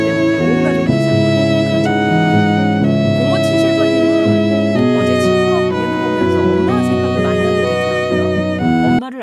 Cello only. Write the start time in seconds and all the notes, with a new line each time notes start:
Already playing: E4
0.40 F#4
0.86 E4
1.84 D#4
2.82 C#4
3.30 E4
4.75 G#4
5.23 F#4
5.72 D#4
6.21 E4
6.69 F#4
7.17 G#4
7.65 F#4
8.12 D#4
8.62 E4